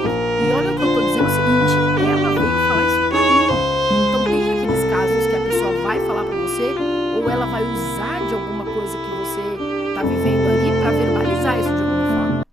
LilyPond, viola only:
\new Staff \with { instrumentName = "Viola" } { \time 6/8 \key f \major \tempo 4. = 49 bes'4 c''8 b'4 g'8 | b'4 des''8 c''4 aes'8 | a'4 bes'8 a'8 g'8 f'8 | e'4. e'4 g'8 |
a'4. f'8 d'4 | }